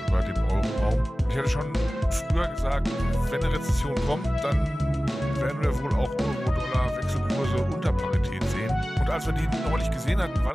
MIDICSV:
0, 0, Header, 1, 5, 480
1, 0, Start_track
1, 0, Tempo, 555556
1, 67, Time_signature, 4, 2, 24, 8
1, 9079, End_track
2, 0, Start_track
2, 0, Title_t, "Analog polysynth"
2, 0, Program_c, 0, 90
2, 0, Note_on_c, 0, 76, 103
2, 550, Note_on_c, 0, 72, 94
2, 569, Note_off_c, 0, 76, 0
2, 1029, Note_on_c, 0, 71, 91
2, 1043, Note_off_c, 0, 72, 0
2, 1508, Note_on_c, 0, 72, 93
2, 1523, Note_off_c, 0, 71, 0
2, 1748, Note_on_c, 0, 76, 104
2, 1755, Note_off_c, 0, 72, 0
2, 2433, Note_off_c, 0, 76, 0
2, 2469, Note_on_c, 0, 73, 91
2, 2692, Note_off_c, 0, 73, 0
2, 2710, Note_on_c, 0, 71, 90
2, 2936, Note_off_c, 0, 71, 0
2, 2947, Note_on_c, 0, 71, 95
2, 3667, Note_on_c, 0, 76, 106
2, 3689, Note_off_c, 0, 71, 0
2, 4387, Note_on_c, 0, 73, 101
2, 4409, Note_off_c, 0, 76, 0
2, 4868, Note_on_c, 0, 71, 95
2, 4882, Note_off_c, 0, 73, 0
2, 5348, Note_on_c, 0, 73, 101
2, 5362, Note_off_c, 0, 71, 0
2, 5571, Note_off_c, 0, 73, 0
2, 5587, Note_on_c, 0, 75, 109
2, 6308, Note_on_c, 0, 73, 101
2, 6329, Note_off_c, 0, 75, 0
2, 6789, Note_on_c, 0, 71, 100
2, 6802, Note_off_c, 0, 73, 0
2, 7269, Note_on_c, 0, 73, 99
2, 7283, Note_off_c, 0, 71, 0
2, 7507, Note_on_c, 0, 78, 118
2, 7516, Note_off_c, 0, 73, 0
2, 8229, Note_on_c, 0, 76, 108
2, 8249, Note_off_c, 0, 78, 0
2, 8674, Note_off_c, 0, 76, 0
2, 8708, Note_on_c, 0, 75, 102
2, 9079, Note_off_c, 0, 75, 0
2, 9079, End_track
3, 0, Start_track
3, 0, Title_t, "Analog synth pad"
3, 0, Program_c, 1, 89
3, 0, Note_on_c, 1, 57, 75
3, 68, Note_on_c, 1, 48, 81
3, 68, Note_on_c, 1, 52, 74
3, 68, Note_on_c, 1, 64, 90
3, 1953, Note_off_c, 1, 57, 0
3, 1969, Note_off_c, 1, 48, 0
3, 1986, Note_on_c, 1, 56, 76
3, 1987, Note_on_c, 1, 47, 84
3, 3888, Note_off_c, 1, 47, 0
3, 3888, Note_off_c, 1, 56, 0
3, 3909, Note_on_c, 1, 49, 84
3, 3909, Note_on_c, 1, 56, 76
3, 5793, Note_off_c, 1, 52, 0
3, 5793, Note_off_c, 1, 64, 0
3, 5809, Note_off_c, 1, 49, 0
3, 5809, Note_off_c, 1, 56, 0
3, 5827, Note_on_c, 1, 49, 86
3, 5827, Note_on_c, 1, 57, 78
3, 5828, Note_on_c, 1, 54, 77
3, 5828, Note_on_c, 1, 66, 93
3, 7728, Note_off_c, 1, 49, 0
3, 7728, Note_off_c, 1, 66, 0
3, 7729, Note_off_c, 1, 54, 0
3, 7750, Note_on_c, 1, 48, 84
3, 7751, Note_on_c, 1, 52, 78
3, 7751, Note_on_c, 1, 64, 90
3, 9079, Note_off_c, 1, 48, 0
3, 9079, Note_off_c, 1, 52, 0
3, 9079, Note_off_c, 1, 57, 0
3, 9079, Note_off_c, 1, 64, 0
3, 9079, End_track
4, 0, Start_track
4, 0, Title_t, "Analog synth bass"
4, 0, Program_c, 2, 38
4, 69, Note_on_c, 2, 33, 111
4, 176, Note_off_c, 2, 33, 0
4, 308, Note_on_c, 2, 33, 101
4, 416, Note_off_c, 2, 33, 0
4, 427, Note_on_c, 2, 33, 97
4, 535, Note_off_c, 2, 33, 0
4, 669, Note_on_c, 2, 33, 95
4, 776, Note_off_c, 2, 33, 0
4, 788, Note_on_c, 2, 33, 100
4, 896, Note_off_c, 2, 33, 0
4, 1030, Note_on_c, 2, 33, 108
4, 1137, Note_off_c, 2, 33, 0
4, 1269, Note_on_c, 2, 33, 95
4, 1376, Note_off_c, 2, 33, 0
4, 1509, Note_on_c, 2, 33, 105
4, 1616, Note_off_c, 2, 33, 0
4, 1749, Note_on_c, 2, 30, 92
4, 1856, Note_off_c, 2, 30, 0
4, 1988, Note_on_c, 2, 28, 102
4, 2096, Note_off_c, 2, 28, 0
4, 2229, Note_on_c, 2, 28, 102
4, 2336, Note_off_c, 2, 28, 0
4, 2349, Note_on_c, 2, 28, 98
4, 2456, Note_off_c, 2, 28, 0
4, 2588, Note_on_c, 2, 28, 96
4, 2695, Note_off_c, 2, 28, 0
4, 2709, Note_on_c, 2, 28, 99
4, 2816, Note_off_c, 2, 28, 0
4, 2947, Note_on_c, 2, 28, 112
4, 3055, Note_off_c, 2, 28, 0
4, 3188, Note_on_c, 2, 28, 95
4, 3296, Note_off_c, 2, 28, 0
4, 3426, Note_on_c, 2, 28, 106
4, 3535, Note_off_c, 2, 28, 0
4, 3667, Note_on_c, 2, 35, 89
4, 3775, Note_off_c, 2, 35, 0
4, 3907, Note_on_c, 2, 37, 105
4, 4015, Note_off_c, 2, 37, 0
4, 4146, Note_on_c, 2, 37, 103
4, 4254, Note_off_c, 2, 37, 0
4, 4267, Note_on_c, 2, 37, 87
4, 4375, Note_off_c, 2, 37, 0
4, 4506, Note_on_c, 2, 37, 91
4, 4615, Note_off_c, 2, 37, 0
4, 4627, Note_on_c, 2, 37, 105
4, 4735, Note_off_c, 2, 37, 0
4, 4868, Note_on_c, 2, 37, 113
4, 4976, Note_off_c, 2, 37, 0
4, 5108, Note_on_c, 2, 37, 95
4, 5215, Note_off_c, 2, 37, 0
4, 5348, Note_on_c, 2, 37, 100
4, 5456, Note_off_c, 2, 37, 0
4, 5587, Note_on_c, 2, 28, 94
4, 5695, Note_off_c, 2, 28, 0
4, 5827, Note_on_c, 2, 30, 108
4, 5935, Note_off_c, 2, 30, 0
4, 6068, Note_on_c, 2, 30, 99
4, 6176, Note_off_c, 2, 30, 0
4, 6188, Note_on_c, 2, 30, 105
4, 6296, Note_off_c, 2, 30, 0
4, 6428, Note_on_c, 2, 30, 92
4, 6536, Note_off_c, 2, 30, 0
4, 6548, Note_on_c, 2, 30, 96
4, 6655, Note_off_c, 2, 30, 0
4, 6788, Note_on_c, 2, 30, 104
4, 6896, Note_off_c, 2, 30, 0
4, 7028, Note_on_c, 2, 30, 96
4, 7136, Note_off_c, 2, 30, 0
4, 7268, Note_on_c, 2, 30, 99
4, 7376, Note_off_c, 2, 30, 0
4, 7508, Note_on_c, 2, 32, 95
4, 7616, Note_off_c, 2, 32, 0
4, 7749, Note_on_c, 2, 33, 116
4, 7856, Note_off_c, 2, 33, 0
4, 7988, Note_on_c, 2, 33, 102
4, 8096, Note_off_c, 2, 33, 0
4, 8107, Note_on_c, 2, 33, 96
4, 8215, Note_off_c, 2, 33, 0
4, 8347, Note_on_c, 2, 33, 96
4, 8455, Note_off_c, 2, 33, 0
4, 8468, Note_on_c, 2, 33, 102
4, 8575, Note_off_c, 2, 33, 0
4, 8708, Note_on_c, 2, 33, 108
4, 8816, Note_off_c, 2, 33, 0
4, 8948, Note_on_c, 2, 33, 99
4, 9055, Note_off_c, 2, 33, 0
4, 9079, End_track
5, 0, Start_track
5, 0, Title_t, "Drums"
5, 68, Note_on_c, 9, 42, 80
5, 69, Note_on_c, 9, 36, 120
5, 154, Note_off_c, 9, 42, 0
5, 155, Note_off_c, 9, 36, 0
5, 186, Note_on_c, 9, 42, 51
5, 273, Note_off_c, 9, 42, 0
5, 307, Note_on_c, 9, 42, 66
5, 394, Note_off_c, 9, 42, 0
5, 429, Note_on_c, 9, 42, 55
5, 515, Note_off_c, 9, 42, 0
5, 548, Note_on_c, 9, 38, 114
5, 549, Note_on_c, 9, 42, 76
5, 634, Note_off_c, 9, 38, 0
5, 635, Note_off_c, 9, 42, 0
5, 671, Note_on_c, 9, 42, 61
5, 758, Note_off_c, 9, 42, 0
5, 788, Note_on_c, 9, 42, 71
5, 875, Note_off_c, 9, 42, 0
5, 909, Note_on_c, 9, 42, 43
5, 995, Note_off_c, 9, 42, 0
5, 1030, Note_on_c, 9, 36, 95
5, 1032, Note_on_c, 9, 42, 73
5, 1116, Note_off_c, 9, 36, 0
5, 1119, Note_off_c, 9, 42, 0
5, 1151, Note_on_c, 9, 42, 48
5, 1237, Note_off_c, 9, 42, 0
5, 1269, Note_on_c, 9, 36, 94
5, 1270, Note_on_c, 9, 42, 76
5, 1356, Note_off_c, 9, 36, 0
5, 1357, Note_off_c, 9, 42, 0
5, 1391, Note_on_c, 9, 42, 45
5, 1477, Note_off_c, 9, 42, 0
5, 1508, Note_on_c, 9, 42, 72
5, 1509, Note_on_c, 9, 38, 109
5, 1594, Note_off_c, 9, 42, 0
5, 1595, Note_off_c, 9, 38, 0
5, 1627, Note_on_c, 9, 42, 53
5, 1713, Note_off_c, 9, 42, 0
5, 1747, Note_on_c, 9, 42, 69
5, 1748, Note_on_c, 9, 36, 88
5, 1834, Note_off_c, 9, 42, 0
5, 1835, Note_off_c, 9, 36, 0
5, 1866, Note_on_c, 9, 42, 51
5, 1953, Note_off_c, 9, 42, 0
5, 1987, Note_on_c, 9, 42, 77
5, 1988, Note_on_c, 9, 36, 115
5, 2073, Note_off_c, 9, 42, 0
5, 2074, Note_off_c, 9, 36, 0
5, 2107, Note_on_c, 9, 42, 50
5, 2194, Note_off_c, 9, 42, 0
5, 2227, Note_on_c, 9, 42, 66
5, 2313, Note_off_c, 9, 42, 0
5, 2347, Note_on_c, 9, 42, 54
5, 2434, Note_off_c, 9, 42, 0
5, 2467, Note_on_c, 9, 38, 111
5, 2468, Note_on_c, 9, 42, 74
5, 2553, Note_off_c, 9, 38, 0
5, 2554, Note_off_c, 9, 42, 0
5, 2591, Note_on_c, 9, 42, 58
5, 2677, Note_off_c, 9, 42, 0
5, 2707, Note_on_c, 9, 42, 71
5, 2793, Note_off_c, 9, 42, 0
5, 2828, Note_on_c, 9, 42, 45
5, 2914, Note_off_c, 9, 42, 0
5, 2950, Note_on_c, 9, 42, 73
5, 3037, Note_off_c, 9, 42, 0
5, 3069, Note_on_c, 9, 42, 48
5, 3155, Note_off_c, 9, 42, 0
5, 3188, Note_on_c, 9, 36, 90
5, 3189, Note_on_c, 9, 42, 73
5, 3275, Note_off_c, 9, 36, 0
5, 3275, Note_off_c, 9, 42, 0
5, 3310, Note_on_c, 9, 42, 44
5, 3397, Note_off_c, 9, 42, 0
5, 3427, Note_on_c, 9, 42, 73
5, 3428, Note_on_c, 9, 38, 112
5, 3514, Note_off_c, 9, 38, 0
5, 3514, Note_off_c, 9, 42, 0
5, 3547, Note_on_c, 9, 42, 51
5, 3633, Note_off_c, 9, 42, 0
5, 3668, Note_on_c, 9, 42, 69
5, 3754, Note_off_c, 9, 42, 0
5, 3786, Note_on_c, 9, 42, 52
5, 3872, Note_off_c, 9, 42, 0
5, 3906, Note_on_c, 9, 42, 79
5, 3907, Note_on_c, 9, 36, 116
5, 3993, Note_off_c, 9, 36, 0
5, 3993, Note_off_c, 9, 42, 0
5, 4026, Note_on_c, 9, 42, 52
5, 4112, Note_off_c, 9, 42, 0
5, 4147, Note_on_c, 9, 42, 67
5, 4233, Note_off_c, 9, 42, 0
5, 4268, Note_on_c, 9, 42, 54
5, 4354, Note_off_c, 9, 42, 0
5, 4387, Note_on_c, 9, 38, 111
5, 4388, Note_on_c, 9, 42, 74
5, 4473, Note_off_c, 9, 38, 0
5, 4474, Note_off_c, 9, 42, 0
5, 4510, Note_on_c, 9, 42, 59
5, 4596, Note_off_c, 9, 42, 0
5, 4626, Note_on_c, 9, 42, 70
5, 4712, Note_off_c, 9, 42, 0
5, 4748, Note_on_c, 9, 42, 44
5, 4834, Note_off_c, 9, 42, 0
5, 4868, Note_on_c, 9, 36, 94
5, 4869, Note_on_c, 9, 42, 73
5, 4954, Note_off_c, 9, 36, 0
5, 4955, Note_off_c, 9, 42, 0
5, 4988, Note_on_c, 9, 42, 48
5, 5075, Note_off_c, 9, 42, 0
5, 5108, Note_on_c, 9, 36, 91
5, 5108, Note_on_c, 9, 42, 74
5, 5194, Note_off_c, 9, 36, 0
5, 5195, Note_off_c, 9, 42, 0
5, 5229, Note_on_c, 9, 42, 46
5, 5315, Note_off_c, 9, 42, 0
5, 5347, Note_on_c, 9, 38, 108
5, 5347, Note_on_c, 9, 42, 74
5, 5433, Note_off_c, 9, 42, 0
5, 5434, Note_off_c, 9, 38, 0
5, 5467, Note_on_c, 9, 42, 52
5, 5553, Note_off_c, 9, 42, 0
5, 5587, Note_on_c, 9, 42, 66
5, 5588, Note_on_c, 9, 36, 90
5, 5673, Note_off_c, 9, 42, 0
5, 5674, Note_off_c, 9, 36, 0
5, 5704, Note_on_c, 9, 42, 51
5, 5791, Note_off_c, 9, 42, 0
5, 5827, Note_on_c, 9, 36, 118
5, 5828, Note_on_c, 9, 42, 78
5, 5914, Note_off_c, 9, 36, 0
5, 5914, Note_off_c, 9, 42, 0
5, 5946, Note_on_c, 9, 42, 52
5, 6032, Note_off_c, 9, 42, 0
5, 6067, Note_on_c, 9, 42, 66
5, 6153, Note_off_c, 9, 42, 0
5, 6187, Note_on_c, 9, 42, 54
5, 6274, Note_off_c, 9, 42, 0
5, 6307, Note_on_c, 9, 38, 111
5, 6309, Note_on_c, 9, 42, 76
5, 6394, Note_off_c, 9, 38, 0
5, 6395, Note_off_c, 9, 42, 0
5, 6430, Note_on_c, 9, 42, 61
5, 6516, Note_off_c, 9, 42, 0
5, 6546, Note_on_c, 9, 42, 72
5, 6632, Note_off_c, 9, 42, 0
5, 6667, Note_on_c, 9, 42, 44
5, 6753, Note_off_c, 9, 42, 0
5, 6788, Note_on_c, 9, 36, 100
5, 6789, Note_on_c, 9, 42, 72
5, 6874, Note_off_c, 9, 36, 0
5, 6875, Note_off_c, 9, 42, 0
5, 6908, Note_on_c, 9, 42, 50
5, 6995, Note_off_c, 9, 42, 0
5, 7028, Note_on_c, 9, 36, 93
5, 7029, Note_on_c, 9, 42, 71
5, 7114, Note_off_c, 9, 36, 0
5, 7115, Note_off_c, 9, 42, 0
5, 7150, Note_on_c, 9, 42, 45
5, 7237, Note_off_c, 9, 42, 0
5, 7268, Note_on_c, 9, 42, 76
5, 7269, Note_on_c, 9, 38, 107
5, 7355, Note_off_c, 9, 42, 0
5, 7356, Note_off_c, 9, 38, 0
5, 7388, Note_on_c, 9, 42, 50
5, 7474, Note_off_c, 9, 42, 0
5, 7509, Note_on_c, 9, 42, 71
5, 7596, Note_off_c, 9, 42, 0
5, 7627, Note_on_c, 9, 42, 52
5, 7713, Note_off_c, 9, 42, 0
5, 7748, Note_on_c, 9, 36, 119
5, 7749, Note_on_c, 9, 42, 81
5, 7835, Note_off_c, 9, 36, 0
5, 7835, Note_off_c, 9, 42, 0
5, 7868, Note_on_c, 9, 42, 51
5, 7954, Note_off_c, 9, 42, 0
5, 7989, Note_on_c, 9, 42, 70
5, 8075, Note_off_c, 9, 42, 0
5, 8109, Note_on_c, 9, 42, 56
5, 8195, Note_off_c, 9, 42, 0
5, 8229, Note_on_c, 9, 38, 112
5, 8230, Note_on_c, 9, 42, 76
5, 8315, Note_off_c, 9, 38, 0
5, 8317, Note_off_c, 9, 42, 0
5, 8351, Note_on_c, 9, 42, 61
5, 8437, Note_off_c, 9, 42, 0
5, 8469, Note_on_c, 9, 42, 72
5, 8555, Note_off_c, 9, 42, 0
5, 8589, Note_on_c, 9, 42, 43
5, 8675, Note_off_c, 9, 42, 0
5, 8709, Note_on_c, 9, 36, 98
5, 8711, Note_on_c, 9, 42, 74
5, 8795, Note_off_c, 9, 36, 0
5, 8797, Note_off_c, 9, 42, 0
5, 8829, Note_on_c, 9, 42, 49
5, 8915, Note_off_c, 9, 42, 0
5, 8948, Note_on_c, 9, 36, 92
5, 8949, Note_on_c, 9, 42, 73
5, 9034, Note_off_c, 9, 36, 0
5, 9035, Note_off_c, 9, 42, 0
5, 9079, End_track
0, 0, End_of_file